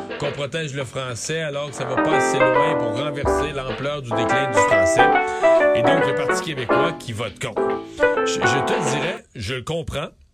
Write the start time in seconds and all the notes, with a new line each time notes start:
Already playing: G1 E3 G3 E4
0.09 snare
0.23 snare
0.37 closed hi-hat
0.80 F#1, open hi-hat
1.10 kick
1.24 closed hi-hat
1.53 F#1, open hi-hat
1.67 F1, open hi-hat
1.97 G3 D#4
2.10 F1 F3 A3 C4 D#4 G4, closed hi-hat
2.40 D#4 C5, open hi-hat
2.53 E1 D4 B4, open hi-hat
2.96 closed hi-hat
3.25 E3 B3 D4 G4
3.38 B1, open hi-hat
3.69 snare
3.83 closed hi-hat
4.11 E3 A3 C4 E4, open hi-hat
4.26 A1 G3 C4, open hi-hat
4.30 G4
4.54 B3 D4 B4
4.69 E4 G4 E5, closed hi-hat
4.98 D3 A3 C4 F#4 G4 B4 G5, open hi-hat
5.12 D2 F#4 A4 F#5, open hi-hat
5.41 E4 G4 E5, kick
5.55 F#4, closed hi-hat
5.60 D4 D5
5.83 D3 G3 B3 C#4 E4 F#4, open hi-hat
5.87 C#5
5.97 G1 D4 B4, open hi-hat
6.02 B3
6.28 F#3 A3 F#4
6.42 closed hi-hat
6.56 snare
6.69 F1 E3 G#3 D4 F4, snare, open hi-hat
6.84 E1, open hi-hat
7.28 closed hi-hat
7.56 E3 A3 C4 G4, open hi-hat
7.69 A1, open hi-hat
7.99 D4 B4
8.14 C4 A4, mid tom
8.41 E3 A3 B3 C4 F#4, kick, ride
8.56 D2
8.72 snare
8.86 snare
9.01 snare